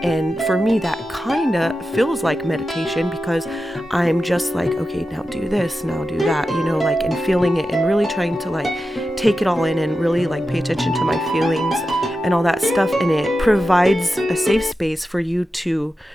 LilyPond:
<<
  \new Staff \with { instrumentName = "Resonator guitar played with a steel bar" } { \time 12/8 \key d \major \tempo 4. = 65 g''8 e''8 a''4 a''2. r4 | r1 a'8 c''8 e''8 a''8~ | a''8 e''8 a''4 fis''2. r8 a''16 b''16 | a''16 b''16 a''16 b''16 a''16 b''16 a''8 r8 b'8 cis''8 b'4 a'8 fis'8 a'8 | }
  \new Staff \with { instrumentName = "Steel-string acoustic guitar" } { \time 12/8 \key d \major << { <e g'>8 cis'8 cis'16 e'16 g'4 cis'8 g'8 cis'8 cis'16 e'16 g'4 cis'8 | fis'8 c'8 d'8 fis'4 c'8 fis'8 c'8 d'8 fis'4 c'8 | fis'8 c'8 d'8 fis'4 c'8 fis'8 c'8 d'2 | <e cis' e' g'>8 cis'8 e'8 g'4 cis'8 g'8 cis'8 e'4. cis'8 | } \\ { a,4 r8 a,4 r8 a,4 r8 a,4 r8 | d4 r8 d4 r8 d4 r8 d4 r8 | d4 r8 d4 r8 d4 r8 d8 c8 b,8 | a,4 r8 a,4 r8 a,4 r8 a,4 r8 | } >> }
>>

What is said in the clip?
And for me that kind of feels like meditation because i'm just like okay now do this now do that you know like and feeling it and really trying to like take it all in and really like pay attention to my feelings and all that stuff. And it provides a safe space for you to